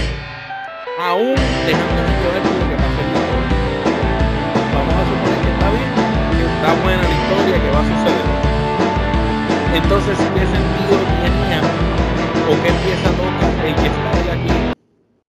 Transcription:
0.50 G5
0.68 E5
0.87 B4
1.05 A#4
1.19 G4
1.32 C3 D#4
1.37 C2 G3 C4 E4, kick, crash
1.53 C3 G3 C4
1.72 E2 C3 G3 C4, snare, open hi-hat
1.90 E2 C3 G3 C4, kick
2.07 G2 C3 G3 C4 G4, kick, open hi-hat
2.24 C3 G3 C4 E4
2.41 E2 C3 G3 C4 D4, snare, open hi-hat
2.61 C3 G3 C4 D4, kick
2.78 C2 C3 G3 C4, kick, open hi-hat
2.97 C3 G3 C4
3.12 E2 C3 G3 C4, snare, open hi-hat
3.29 E2 C3 G3 C4 B4, kick
3.34 C5
3.48 G2 C3 G3 C4 B4, kick, open hi-hat
3.66 C3 G3 C4 A#4
3.83 E2 C3 G3 C4 A4, snare, open hi-hat
4.00 A1 A2 E3 A3 G4, kick
4.19 A1 A2 E3 A3 E4, kick, open hi-hat
4.37 A2 E3 A3 D4
4.54 C2 A2 E3 A3, snare, open hi-hat
4.71 D2 A2 E3 A3 C4, kick
4.89 E2 A2 E3 A3, kick, open hi-hat
5.04 A2 E3 A3
5.23 C2 A2 E3 A3, snare, open hi-hat
5.39 A2 E3 A3, kick
5.59 A1 A2 E3 A3, kick, open hi-hat
5.76 A2 E3 A3
5.93 C2 A2 E3 A3, open hi-hat
5.97 A3, snare
6.12 D2 A2 E3 A3 D4, kick
6.30 E2 A2 E3 A3 E4, kick, open hi-hat
6.43 A2 F#4
6.48 E3 A3 G4
6.65 C2 A2 E3 A3, snare, open hi-hat
6.84 A2 E3 A3 E4, kick
7.02 D2 D3 A3 D4, kick, crash
7.19 D3 A3 B3 D4
7.37 F#2 D3 A3 D4, snare, open hi-hat
7.56 G2 D3 A3 D4, kick
7.72 A2 D3 A3 D4, kick, open hi-hat
7.91 D3 A3 D4
8.07 F#2 D3 A3 D4, snare, open hi-hat
8.26 D3 A3 D4, kick
8.42 D2 D3 A3 D4, kick, open hi-hat
8.60 D3 A3 D4
8.78 F#2 D3 A3 D4, snare, open hi-hat
8.96 G2 D3 A3 D4, kick
9.13 A2 D3 A3 D4 E4, kick, open hi-hat
9.28 D3 A3 D4 G#4 A4
9.47 F#2 D3 A3 D4, snare, open hi-hat
9.66 D3 A3 D4 E4, kick
9.83 E1 E2 B2 E3 D4, kick, open hi-hat
10.01 E2 B2 E3 B3
10.18 G1 E2 B2 E3 G3, snare, open hi-hat
10.36 A1 E2 B2 E3, kick
10.53 B1 E2 B2 E3, kick, open hi-hat
10.70 E2 B2 E3
10.89 G1 E2 B2 E3, snare, open hi-hat
11.05 E2 B2 E3 F#5 G5, kick
11.23 E2 B2 E3 E5, kick, open hi-hat
11.28 E1
11.42 E2 B2 E3 G5
11.61 G1 E2 B2 E3 E5, snare, open hi-hat
11.76 E2 B2 E3 D5
11.80 A1, kick
11.95 B1 E2 B2 E3 B4, kick, snare
12.14 E2 B2 E3 D5, snare
12.31 G1 E2 B2 E3 B4, snare
12.47 E2 B2 E3 A#4
12.51 B4, snare
12.68 E1 E2 B2 E3, kick, snare, crash
13.03 E1 E2 B2, kick, snare, crash
13.21 G1 G2 D3
13.25 G3
13.40 E1 E2 B2, kick, snare, crash
13.57 E1 E2 B2 E3
13.77 kick, snare, crash
13.93 G1 G2 D3 G3
14.12 muted overdriven electric guitar stroke, muted picked electric bass stroke, kick, snare, crash
14.31 E1 E2 B2
14.48 E1 E2 B2 E3, kick, snare, crash

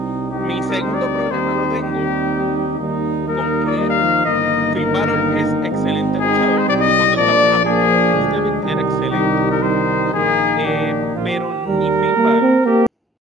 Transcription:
Already playing: C2 G3 C4 D#4
0.30 G3 C4 D#4 G4
0.69 A#4
0.81 D2 G3 C4 D#4 C5
0.94 D5
1.31 D#2 G3 C4 D#4 C5
1.80 G3 C4 D#4 G4
2.79 D#2 G3 A#3 D#4
3.28 G3 A#3 D#4 A#4
3.66 D5
3.77 G3 A#3 D#4 D#5
3.90 F5
4.02 F3
4.25 G1 D#3 A#3 D#4 D#5
4.76 D#3 A#3 D#4 A#4
5.71 G#1 G#3 C4 D#4
6.20 G#3 C4 D#4 G#4
6.58 C5
6.69 C2 G3 D5
6.80 D#5
7.17 A#1 F3 A#3 D4 D5
7.65 F3 A#3 D4 G#4
8.14 D2 G#3
8.63 C2 D#3 G3 D#4
9.11 D#3 G3 D#4 G4
9.51 A#4
9.62 D#3 G3 D#4 C5
10.13 A#1 D#3 A#3 D#4 G#4
10.65 D#3 A#3 D4 G4
11.03 D#4
11.16 A#1 F3 A#3 F4
11.29 G4
11.66 D#2 G3 A#4
12.16 A#3 G4 A#4
12.41 C4
12.66 A#3 G4 A#4

